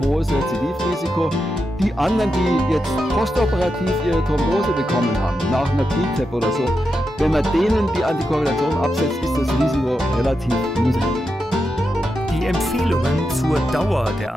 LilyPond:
<<
  \new Staff \with { instrumentName = "Resonator guitar played with a steel bar" } { \time 4/4 \key g \minor \tempo 4 = 235 r4 bes'8 c''4. c''8 d''8 | c''4 r2. | r4 bes'8 c''4. c''8 ees''8 | c''4 r2. |
r4 bes'8 c''4. c''8 d''8 | c''4 r2. | r4 c''8 a'8 \tuplet 3/2 { bes'8 a'8 bes'8 } c''8 a'8 | g'8 a'8 bes'8 b'8 \tuplet 3/2 { bes'8 c''8 bes'8 } a'8 g'8 |
f'8 fis'8 g'8 a'8 bes'8 c''8 d''8 b'8 | c''8 d''8 ees''8 e''8 ees''8 g'8 c''8 ees''8 | r4 c''8 a'8 \tuplet 3/2 { bes'8 a'8 bes'8 } c''8 a'8 | g'8 a'8 bes'8 b'8 \tuplet 3/2 { bes'8 c''8 bes'8 } a'8 g'8 |
f'8 fis'8 g'8 a'8 bes'8 c''8 d''8 b'8 | ees''8 g'8 c''8 ees''8 d''4.~ d''16 r16 | }
  \new Staff \with { instrumentName = "Five-string banjo" } { \time 4/4 \key g \minor r1 | r1 | g8 ees'8 g8 g'8 ees'8 c'8 g8 c'8 | d8 d'8 d'8 d'8 d'8 d'8 d'8 d'8 |
d8 d'8 d'8 d'8 d'8 d'8 g'8 d'8 | d'8 d'8 d'8 d'8 g'8 g8 d'8 g'8 | r4 <bes d'>8 r4. <bes d'>8 r8 | r4 <g d'>8 r4. <g d'>8 r8 |
r4 <bes d'>8 r4. <bes d'>8 r8 | r4 <g c' d'>8 r4. <g c' d'>8 r8 | r4 <bes d'>8 r4. <bes d'>8 r8 | r4 <g d'>8 r4. <g d'>8 r8 |
r4 <bes d'>8 r4. <bes d'>8 r8 | r4 <g c' d'>8 r4. <g d'>8 r8 | }
  \new Staff \with { instrumentName = "Steel-string acoustic guitar" } { \time 4/4 \key g \minor << { r4 <f bes d' g'>4 r4 <f bes d' g'>8 <d' g'>8 | r4 <f bes d' g'>4 r2 | r4 <ees g c' g'>8 <c' g'>8 r4 <ees g c' g'>4 | r4 <d a d' fis'>4 r4 <d a d' fis'>4 |
r4 <f bes d' g'>4 r4 <f bes d' g'>4 | r4 <f bes d' g'>8 <d' g'>8 r4 <f bes d' g'>4 | r4 <d bes d' f'>4 r2 | r4 <g bes d' g'>4 r2 |
r4 <d bes d' f'>4 r4 <d bes d' f'>8 <d' f'>8 | r4 <ees g d' g'>4 r4 <ees g d' g'>8 <d' g'>8 | r4 <d bes d' f'>8 <d' f'>8 r4 <d bes d' f'>8 <d' f'>8 | r4 <g bes d' g'>8 <d' g'>8 r2 |
r4 <d bes d' f'>8 <d' f'>8 r4 <d bes d' f'>8 <d' f'>8 | r4 <ees g d' g'>8 <d' g'>8 r4 <g bes d' g'>8 <d' g'>8 | } \\ { g,2 d2 | g,2 a,4 bes,4 | c2 g,2 | d2 a,2 |
g,2 d2 | g,2 d2 | bes,2 bes,4 a,4 | g,2 g,4 a,4 |
bes,2 f,2 | c2 g,2 | bes,2 f,2 | g,2 g,4 a,4 |
bes,2 f,2 | c2 g,2 | } >> }
  \new Staff \with { instrumentName = "Upright bass" } { \clef bass \time 4/4 \key g \minor g,,2 d,2 | g,,2 a,,4 bes,,4 | c,2 g,,2 | d,4 c,4 bes,,4 a,,4 |
g,,2 d,2 | g,,4 f,,4 g,,4 a,,4 | bes,,2 f,,2 | g,,2 d,2 |
bes,,2 f,2 | c,2 d,4 c,4 | bes,,2 f,,2 | g,,4 f,,4 g,,4 a,,4 |
bes,,2 f,,2 | c,2 g,,2 | }
>>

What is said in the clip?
hohes Rezidivrisiko. Die anderen, die jetzt postoperativ ihre Thrombose bekommen haben, nach einer Knieteppe oder so, wenn man denen die Antikoagulation absetzt, ist das Risiko relativ niedrig. Die Empfehlungen zur Dauer der